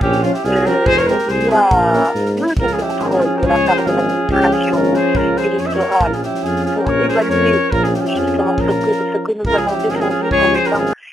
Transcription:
0.01 tuba A#1, alto saxophone C#4, trumpet G4, kick
0.12 snare
0.22 trombone F3, alto saxophone C#4, euphonium C#4, trumpet F4, snare
0.33 alto saxophone E4, trumpet G4, snare
0.43 tuba C2, alto saxophone F4, trumpet G#4, snare
0.55 snare
0.65 trombone F3, euphonium C#4, alto saxophone G4, trumpet A#4, snare
0.86 tuba F1, alto saxophone G#4, trumpet C5, kick
0.97 alto saxophone A#4, trumpet C#5, snare
1.07 trombone G#3, euphonium C4, alto saxophone G4, trumpet A#4, snare
1.18 snare
1.28 tuba C2, alto saxophone G#4, trumpet C5, snare
1.39 snare
1.49 trombone G#3, euphonium C4, alto saxophone F4, trumpet G#4, snare
1.63 alto saxophone G#4, trumpet C5
1.71 tuba A#1, alto saxophone F4, trumpet A#4, kick
1.93 trombone A#3, euphonium C#4, snare
2.04 snare
2.15 tuba G#2, snare
2.25 snare
2.35 trombone A#3, euphonium C#4, snare
2.47 snare
2.57 tuba C#2, trombone F3, euphonium C#4, trumpet A#4, kick
2.61 alto saxophone F4
2.67 snare
2.72 alto saxophone F4, trumpet G#4
2.78 snare
2.82 alto saxophone E4, trumpet G4
2.88 snare
2.99 tuba G#1, alto saxophone F4, trumpet G#4, snare
3.05 alto saxophone G4, trumpet A#4
3.10 alto saxophone F4, trumpet G#4, snare
3.21 trumpet G#4, snare
3.25 alto saxophone F4
3.36 alto saxophone G4, trumpet A#4
3.43 tuba C#2, alto saxophone G#4, trumpet C#5, kick
3.54 snare
3.65 alto saxophone G#4, trumpet C5, snare
3.77 alto saxophone G4, trumpet A#4, snare
3.86 tuba G#1, alto saxophone F4, trumpet G#4, snare
3.98 snare
4.08 snare
4.28 tuba C#2, trombone F3, euphonium C#4, alto saxophone C#4, trumpet G4, kick
4.40 snare
4.51 alto saxophone F4, trumpet G#4, snare
4.62 snare
4.72 tuba G#1, alto saxophone F4, trumpet A#4, snare
4.83 snare
4.94 alto saxophone G#4, trumpet C5, snare
5.14 tuba C#2, alto saxophone F4, trumpet A#4, kick
5.36 alto saxophone G#4, trumpet C5, snare
5.58 tuba F2, alto saxophone G#4, trumpet C#5, snare
5.66 alto saxophone C5, trumpet E5, snare
5.73 alto saxophone A#4, trumpet C#5
5.80 snare
5.91 snare
6.00 tuba A#1, trombone F3, euphonium C#4, alto saxophone F4, trumpet A#4, kick
6.12 alto saxophone F4, trumpet G#4, snare
6.23 alto saxophone E4, trumpet G4, snare
6.34 snare
6.43 tuba F2, alto saxophone F4, trumpet G#4, snare
6.56 snare
6.64 alto saxophone F4, trumpet G#4, snare
6.76 alto saxophone G4, trumpet A#4
6.85 tuba A#1, alto saxophone A#4, trumpet C#5, kick
7.08 alto saxophone G#4, trumpet C5, snare
7.20 alto saxophone A#4, trumpet C#5, snare
7.29 tuba F2, alto saxophone A#4, trumpet C#5, snare
7.52 snare
7.71 tuba A#1, trombone F3, euphonium C#4, alto saxophone F4, trumpet A#4, kick
7.83 alto saxophone F4, trumpet G#4, snare
7.94 alto saxophone E4, trumpet G4, snare
7.99 alto saxophone F4, trumpet G#4
8.05 alto saxophone E4, trumpet G4, snare
8.15 tuba F2, alto saxophone F4, trumpet G#4, snare
8.26 snare
8.37 alto saxophone F4, trumpet G#4
8.58 tuba A#1, alto saxophone F4, trumpet A#4, kick
8.69 snare
8.80 snare
8.92 snare
9.44 tuba C#2, trombone F3, euphonium C#4, alto saxophone F4, trumpet A#4, kick
9.57 alto saxophone F4, trumpet G#4, snare
9.67 alto saxophone E4, trumpet G4, snare
9.78 snare
9.88 tuba G#1, alto saxophone F4, trumpet G#4, snare
9.94 alto saxophone G4, trumpet A#4
10.00 alto saxophone F4, trumpet G#4, snare
10.09 alto saxophone F4, trumpet G#4, snare
10.22 alto saxophone G4, trumpet A#4
10.31 tuba C#2, alto saxophone G#4, trumpet C#5, kick
10.42 snare
10.53 alto saxophone G#4, trumpet C5, snare
10.64 alto saxophone G4, trumpet A#4, snare
10.74 tuba G#1, alto saxophone F4, snare
10.79 trumpet G#4
10.86 snare

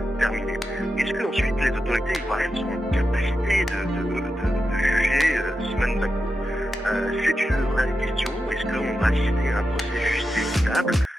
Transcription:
Already playing: 808-style bass D#1, synth keys G3 A#3 D4 F4, harp D#4 G4 A4 C5, supersaw synth G4 A#4 D5 D#5 A#5
0.04 harp D4
0.14 harp A#4
0.24 harp G4
0.34 harp D4
0.43 harp D#4
0.53 harp G4
0.62 harp D4, finger snap
0.72 harp A#4
0.79 synth keys G3 A#3 F4, harp G4
0.91 harp D4
1.00 harp D#4
1.10 harp G4
1.19 harp D4
1.29 harp A#4
1.36 808-style bass F1, synth keys G3 A3 C4 E5, supersaw synth F4 A4 C5 E5 A5, harp A4
1.48 harp E4
1.58 harp F4
1.68 harp A4
1.77 harp E4
1.87 harp C5
1.96 harp A4
2.06 harp E4
2.15 harp F4, finger snap
2.25 harp A4
2.34 harp E4
2.44 harp C5
2.52 synth keys G3 A3 C4 E5, harp A4
2.63 harp E4
2.72 harp F4
2.82 harp A4
2.89 808-style bass A#1, synth keys F3 C4, harp D4, supersaw synth F4 A4 A#4 D5 A5
2.93 synth keys D4
3.01 harp A#4
3.10 harp A4
3.20 harp D4
3.29 harp F4
3.39 harp A4
3.49 harp D4
3.59 harp A#4
3.68 harp A4, finger snap
3.78 harp D4
3.85 synth keys F3 C4 D4, harp F4
3.97 harp A4
4.06 harp D4
4.16 harp A#4
4.25 harp A4
4.35 harp D4
4.42 808-style bass F1, synth keys G3 A3 C4, supersaw synth F4 A4 C5 E5 A5, harp F4
4.46 synth keys E5
4.54 harp A4
4.63 harp E4
4.73 harp C5
4.82 harp A4
4.93 harp E4
5.02 harp F4
5.12 harp A4
5.21 harp E4, finger snap
5.31 harp C5
5.40 harp A4
5.50 harp E4
5.58 synth keys G3 A#3 D4 F4, harp F4
5.69 harp A4
5.78 808-style bass D#1, harp D4, supersaw synth G4 A#4 D5 D#5 A#5
5.88 harp A#4
5.95 synth keys G3 A#3, harp G4
5.99 synth keys F4
6.07 harp D4
6.16 harp D#4
6.26 harp G4
6.35 harp D4
6.45 harp A#4
6.54 harp G4
6.64 harp D4
6.73 harp D#4, finger snap
6.83 harp G4
6.91 synth keys G3 A#3 F4, harp D4
7.02 harp A#4
7.12 harp G4
7.22 harp D4
7.31 harp D#4
7.41 harp G4
7.48 808-style bass F1, synth keys G3 A3 C4, harp E4, supersaw synth F4 A4 C5 E5 A5
7.52 synth keys E5
7.60 harp C5
7.69 harp A4
7.79 harp E4
7.88 harp F4
7.98 harp A4
8.07 harp E4
8.17 harp C5
8.26 harp A4, finger snap
8.36 harp E4
8.45 harp F4
8.55 harp A4
8.63 synth keys G3 A3 C4 E5, harp E4
8.74 harp C5
8.84 harp A4
8.94 harp E4
9.01 808-style bass A#1, synth keys F3 C4 D4, supersaw synth F4 A4 A#4 D5 A5, harp F4
9.13 harp A4
9.22 harp D4
9.32 harp A#4
9.41 harp A4
9.51 harp D4
9.60 harp F4
9.70 harp A4
9.79 harp D4, finger snap, reverse cymbal
9.89 harp A#4
9.98 harp A4
10.08 harp D4
10.17 harp F4
10.27 harp A4
10.36 synth keys F3 A3 C4 D4, harp D4
10.47 harp A#4
10.54 supersaw synth F3 A3 C4 E4 A4, synth keys G3 A3 C4 E4, kick, clap, closed hi-hat, riser
10.74 supersaw synth F3 A3 C4 E4 A4, fm electric piano C5, closed hi-hat
10.85 supersaw synth F3 A3 C4 E4 D5, fm electric piano C5
10.94 kick, clap, closed hi-hat

